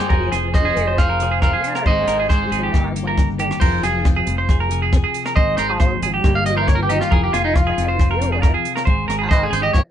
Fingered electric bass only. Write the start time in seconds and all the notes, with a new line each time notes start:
0.11 F1
0.32 F1
0.76 F1
1.86 G#1
2.08 G#1
2.52 G#1
2.74 G1
3.62 F1
3.83 F1
4.27 F1
5.36 G#1
5.59 G#1
6.02 G#1
6.24 G1
7.12 F1
7.33 F1
7.78 F1
8.87 G#1
9.09 G#1
9.52 G#1
9.74 G1